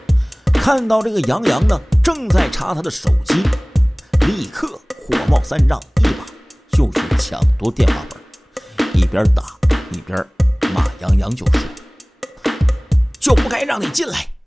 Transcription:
0.09 kick, closed hi-hat
0.32 closed hi-hat
0.47 kick, cross-stick, closed hi-hat
0.55 snare, closed hi-hat
0.78 closed hi-hat
1.01 closed hi-hat
1.24 cross-stick, closed hi-hat
1.46 snare, closed hi-hat
1.62 kick
1.69 cross-stick, closed hi-hat
1.92 kick, closed hi-hat
2.15 closed hi-hat
2.30 kick, cross-stick, closed hi-hat
2.38 snare, closed hi-hat
2.61 closed hi-hat
2.84 closed hi-hat
3.07 kick, cross-stick, closed hi-hat
3.30 snare, closed hi-hat
3.45 kick, snare
3.53 cross-stick, closed hi-hat
3.76 kick, closed hi-hat
3.99 closed hi-hat
4.14 kick, cross-stick, closed hi-hat
4.22 snare, closed hi-hat
4.44 closed hi-hat
4.67 closed hi-hat
4.90 cross-stick, closed hi-hat
5.13 snare, closed hi-hat
5.28 kick
5.36 cross-stick, closed hi-hat
5.59 kick, closed hi-hat
5.82 closed hi-hat
5.97 kick, cross-stick, closed hi-hat
6.05 snare, closed hi-hat
6.28 closed hi-hat
6.50 closed hi-hat
6.73 kick, cross-stick, closed hi-hat
6.96 snare, closed hi-hat
7.11 kick, snare
7.19 cross-stick, closed hi-hat
7.42 kick, closed hi-hat
7.65 closed hi-hat
7.80 kick, cross-stick, closed hi-hat
7.88 snare, closed hi-hat
8.11 closed hi-hat
8.34 closed hi-hat
8.57 cross-stick, closed hi-hat
8.79 snare, closed hi-hat
8.94 kick
9.02 cross-stick, closed hi-hat
9.25 kick, closed hi-hat
9.48 closed hi-hat
9.63 kick, cross-stick, closed hi-hat
9.71 snare, closed hi-hat
9.94 closed hi-hat
10.17 closed hi-hat
10.40 kick, cross-stick, closed hi-hat
10.63 snare, closed hi-hat
10.78 kick, snare
10.86 cross-stick, closed hi-hat
11.08 kick, closed hi-hat
11.31 closed hi-hat
11.46 kick, cross-stick, closed hi-hat
11.54 snare, closed hi-hat
11.77 closed hi-hat
12.00 closed hi-hat
12.23 cross-stick, closed hi-hat
12.46 snare, closed hi-hat
12.61 kick
12.69 cross-stick, closed hi-hat
12.92 kick, closed hi-hat
13.14 closed hi-hat
13.30 kick, cross-stick, closed hi-hat
13.37 snare, closed hi-hat
13.60 closed hi-hat
13.83 snare, closed hi-hat

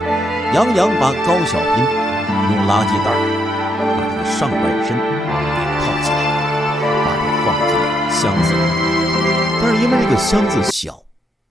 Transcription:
Already playing: F2 A3 D4 D5
0.04 A3 D4 A4 B4 D5 F5 A5
0.41 A3 D4 A4 A5
0.78 A3 D4 F4 A4 D5 A5
1.15 A3 D4 G4 A4 A5
1.53 A3 D4 A4 D5 A5
1.90 A3 D4 F4 A4 A5
2.10 G2
2.15 A3
2.19 D4
2.23 D5
2.28 G2 A3 D4 E4 A4 G5 B5
2.67 A3 D4 A4 G5
3.04 A3 D4 G4 A4 D5 G5
3.41 A3 D4 A4 G5
3.77 A3 D4 G4 A4 D5 G5
4.13 A3 D4 E4 A4 G5
4.51 A3 D4 G4 A4 D5 G5
4.89 A3 D4 A4 G5
5.09 D3
5.14 A3
5.18 F4
5.23 D5
5.27 D2 A3 D4 F4 D5 A5
5.65 A3 D4 F4 G4 D5
6.04 A3 D4 F4 D5
6.42 A3 D4 F4 A4 D5
6.81 A3 D4 F4 G4 D5 B5
7.20 A3 D4 F4 A4 D5
7.58 A3 D4 F4 D5
7.98 A3 D4 F4 D5
8.18 E3
8.23 G3
8.27 G4
8.31 C4
8.36 E2 G3 E4 G4 C5 C6
8.74 G3 E4 G4 C5
9.13 G3 E4 G4 C5
9.52 G3 E4 G4 A4 C5
9.90 G3 E4 G4 C5 G5
10.28 G3 E4 G4 C5
10.65 G3 G4 C5

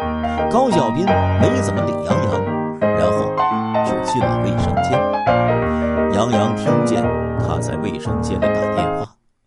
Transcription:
Already playing: A#4 D#5 G5
0.01 D#2
0.24 F5
0.37 D#3 A#3 G4 A#4 D#5 G5
0.70 A#2 D#5 G5 A#5
1.07 F#1 F#2 A#4 D#5 G5
1.40 G2 G4 A#4 D#5
1.76 D#3 A#3 G4 D5
2.10 G2 C5
2.33 A#4
2.46 D#3 A#3 G4
2.81 G#2 G#4 C5 D#5
3.02 G#4 C5 D#5
3.15 D#3 C4 D#4
3.37 F#5 A5 C6
3.51 A2
3.74 D#5 F#5 A5
3.86 F#3 C4 D#4
4.08 A5
4.21 A#1 A#2 C5 D5 G5
4.57 F1 F2
4.77 F5
4.91 G#3 C4 D4 C5 D5 G5
5.13 G#5
5.26 A#1 A#2 C5 D5 F5
5.48 G4 A#4 D#5
5.62 D#2
5.82 D5
5.96 G3 A#3 D#4 G4 A#4 D#5
6.31 G#2 G#3 C4 D#4 C5 D#5 G5
6.65 A#2 F3 B3 G#4 A#4 B4 D5
6.96 F5
7.02 D#1 D#2 G4 A#4 D#5
7.37 A#0 A#1
7.72 D#3 A#3 G4
8.05 D#1 D#2
8.42 G#2 C4 G#4 C5 D#5
8.62 C5
8.76 D#3 C4 D#4 G#4 C5 F5

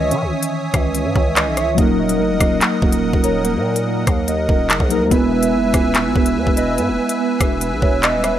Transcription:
Already playing: C#2 D#3 E3 C#4 C#5 D#5 E5 G#5 D#6
0.11 E3 C#4, closed hi-hat
0.22 C#2
0.32 C#4
0.43 closed hi-hat
0.53 C#4
0.74 C#2, kick, cross-stick, closed hi-hat
0.94 C#4, closed hi-hat
1.05 G#2
1.16 C#2 C#4 C#5, kick
1.36 D#5, clap, closed hi-hat
1.47 B1
1.57 C#5 E5, cross-stick, closed hi-hat
1.62 C#2
1.75 D#1 F#3 A#3 A#4 D#5 F#5, kick, closed hi-hat
1.79 D#4 A#4
1.99 A#3 D#5
2.09 closed hi-hat
2.19 F#1 A#3
2.30 D#1
2.40 D#1, kick, cross-stick, closed hi-hat
2.61 A#3, clap, closed hi-hat
2.82 D#1 A#3, kick
2.92 closed hi-hat
3.13 D#1, kick
3.23 A#4 C#5, closed hi-hat
3.45 A#3, closed hi-hat
3.55 A#2
3.66 A#3
3.76 closed hi-hat
3.87 A#3
4.07 D#2, kick, cross-stick, closed hi-hat
4.28 A#3 D#5, closed hi-hat
4.49 D#1 A#3, kick
4.70 F#1, clap, closed hi-hat
4.80 A#1, kick
4.89 F#3 A#3 D#4 A#4, closed hi-hat
5.01 D#2
5.08 E1 G#3 B3 B4 E5 G#5 E6, kick, closed hi-hat
5.12 B3 E4 B4
5.32 B3 E5
5.43 closed hi-hat
5.53 F#1 B3
5.63 E1
5.74 D#1, kick, cross-stick, closed hi-hat
5.95 B3, clap, closed hi-hat
6.05 G#1
6.16 E1 B3, kick
6.26 closed hi-hat
6.36 E2
6.47 E1, kick
6.57 B4 D#5, closed hi-hat
6.78 G#2 B3, closed hi-hat
6.88 E1
6.99 B3
7.09 closed hi-hat
7.20 B3
7.41 E1, kick, cross-stick, closed hi-hat
7.61 B3, closed hi-hat
7.72 B1
7.82 E1 B3 C#5, kick
8.03 D#5, clap, closed hi-hat
8.13 D#1
8.24 B4 E5, cross-stick, closed hi-hat
8.29 E1

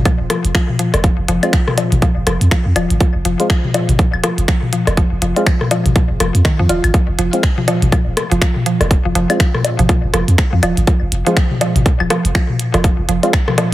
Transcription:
0.05 F3, kick, closed hi-hat, claves
0.20 D#1
0.30 F3, cross-stick, closed hi-hat
0.44 F1, closed hi-hat
0.55 F3, finger snap, kick, closed hi-hat
0.69 mid tom
0.79 F3, closed hi-hat
0.94 F1, cross-stick, closed hi-hat, low woodblock
1.04 F3, kick, closed hi-hat
1.18 F1
1.28 F1 F3, closed hi-hat
1.43 G#3 C4 F4, closed hi-hat, claves, low woodblock
1.53 F3, finger snap, kick, closed hi-hat
1.68 cross-stick, mid tom
1.78 F3, closed hi-hat, low woodblock
1.92 G#1, closed hi-hat, mid tom
2.02 F3, kick, closed hi-hat
2.17 F1
2.27 F1 F3, cross-stick, closed hi-hat
2.41 F2, closed hi-hat
2.51 F3, finger snap, kick, closed hi-hat
2.66 F2
2.76 D#1 F3, closed hi-hat, claves, low woodblock
2.90 G#1, closed hi-hat
3.00 F3, kick, closed hi-hat
3.15 F1
3.25 F1 F3, closed hi-hat
3.40 G#3 C4 F4, closed hi-hat
3.50 F3, finger snap, kick, closed hi-hat
3.64 mid tom
3.74 F3, closed hi-hat, low woodblock
3.89 G#1, closed hi-hat, mid tom
3.99 F3, kick, closed hi-hat
4.13 D#1, claves
4.23 F3, cross-stick, closed hi-hat
4.38 F1, closed hi-hat
4.48 F3, finger snap, kick, closed hi-hat
4.63 mid tom
4.73 F3, closed hi-hat
4.87 F1, cross-stick, closed hi-hat, low woodblock
4.97 F3, kick, closed hi-hat
5.12 F1
5.22 F1 F3, closed hi-hat
5.36 G#3 C4 F4, closed hi-hat, low woodblock
5.46 F3, finger snap, kick, closed hi-hat, claves
5.61 cross-stick, mid tom
5.71 F3, closed hi-hat, low woodblock
5.86 G#1, closed hi-hat, mid tom
5.96 F3, kick, closed hi-hat
6.10 F1
6.20 F1 F3, cross-stick, closed hi-hat
6.35 F2, closed hi-hat
6.45 D#3, finger snap, kick, closed hi-hat
6.59 F2 F3
6.69 D#1 F4, closed hi-hat, low woodblock
6.84 G#1, closed hi-hat, claves
6.94 F3, kick, closed hi-hat
7.08 F1
7.19 F1 F3, closed hi-hat
7.33 G#3 C4 F4, closed hi-hat
7.43 finger snap, kick, closed hi-hat
7.58 F3, mid tom
7.68 F3, closed hi-hat, low woodblock
7.82 G#1, closed hi-hat, mid tom
7.92 F3, kick, closed hi-hat, claves
8.07 D#1
8.17 cross-stick, closed hi-hat
8.31 F1 F3, closed hi-hat
8.41 F3, finger snap, kick, closed hi-hat
8.56 mid tom
8.66 F3, closed hi-hat
8.81 F1, cross-stick, closed hi-hat, low woodblock
8.91 kick, closed hi-hat
9.05 F1 F3
9.15 F1 F3, closed hi-hat
9.30 G#3 C4 F4, closed hi-hat, claves, low woodblock
9.40 F3, finger snap, kick, closed hi-hat
9.54 cross-stick, mid tom
9.64 closed hi-hat, low woodblock
9.79 G#1 F3, closed hi-hat, mid tom
9.89 F3, kick, closed hi-hat
10.04 F1
10.14 F1 F3, cross-stick, closed hi-hat
10.28 F2, closed hi-hat
10.38 finger snap, kick, closed hi-hat
10.53 F2 F3
10.63 D#1 F3, closed hi-hat, claves, low woodblock
10.77 G#1, closed hi-hat
10.87 F3, kick, closed hi-hat
11.02 F1
11.12 F1, closed hi-hat
11.27 F3 G#3 C4 F4, closed hi-hat
11.37 F3, finger snap, kick, closed hi-hat
11.51 mid tom
11.61 F3, closed hi-hat, low woodblock
11.76 G#1, closed hi-hat, mid tom
11.86 kick, closed hi-hat
12.00 D#1 F3, claves
12.10 F3, cross-stick, closed hi-hat
12.25 F1, closed hi-hat
12.35 F3, finger snap, kick, closed hi-hat
12.49 mid tom
12.60 closed hi-hat
12.74 F1 F3, cross-stick, closed hi-hat, low woodblock
12.84 F3, kick, closed hi-hat
12.99 F1
13.09 F1 F3, closed hi-hat
13.23 G#3 C4 F4, closed hi-hat, low woodblock
13.33 finger snap, kick, closed hi-hat, claves
13.48 F3, cross-stick, mid tom
13.58 F3, cross-stick, closed hi-hat, low woodblock

